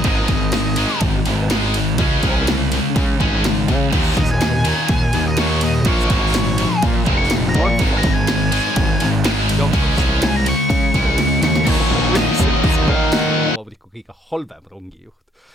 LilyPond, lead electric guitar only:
\new Staff \with { instrumentName = "Lead electric guitar" } { \time 4/4 \key ees \minor \tempo 4 = 124 ees''2 r2 | r1 | r8 ees''16 aes''2 ees''16 des''8 ees''8 | des''2 \tuplet 3/2 { r4 des'''8 r8 bes''8 des'''8 } |
\tuplet 3/2 { r8 bes''8 aes''8~ } aes''4.~ aes''16 r4 r16 | r4 aes''16 bes''16 des'''2 des'''8 | des''4 ees''4 ees''8 f''8 ges''4 | }